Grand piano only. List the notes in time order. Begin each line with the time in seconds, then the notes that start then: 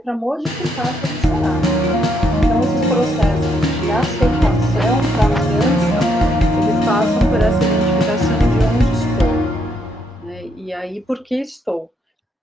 1.24 D#2
2.23 D#2
2.43 D#3
3.22 D#2
4.22 D#2
4.42 A#1
5.22 D#2
6.21 D#2
6.41 D#3
7.21 D#2
8.21 D#2
8.41 A#1
9.20 D#2